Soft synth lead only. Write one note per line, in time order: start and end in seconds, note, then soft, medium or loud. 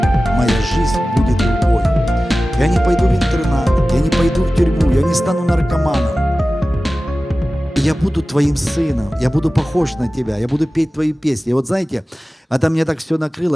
0.03 0.27 G5 loud
0.26 0.50 F5 loud
0.48 1.41 A5 loud
1.39 1.87 F5 loud
1.85 2.07 E5 loud
2.08 2.29 F5 loud
2.31 2.78 G5 loud
2.76 3.21 F5 loud
3.21 3.68 F5 loud
3.67 4.12 C5 loud
4.12 4.99 C5 medium
5.03 5.50 C5 loud
5.49 5.72 F5 loud
5.71 5.95 D#5 loud
5.94 6.18 C#5 medium
6.17 6.41 F5 loud
6.39 6.63 D#5 loud
6.62 6.86 C#5 medium
6.85 7.09 C5 medium
7.08 8.44 C#5 loud
8.67 9.14 C#5 loud
9.12 9.36 E5 loud
9.35 9.59 D5 medium
9.58 9.80 C5 medium
9.81 10.05 G5 loud
10.03 12.31 A5 loud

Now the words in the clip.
Моя жизнь будет другой. Я не пойду в интернат, я не пойду в тюрьму, я не стану наркоманом. Я буду твоим сыном, я буду похож на тебя, я буду петь твои песни. И вот знаете, это мне так все накрыло.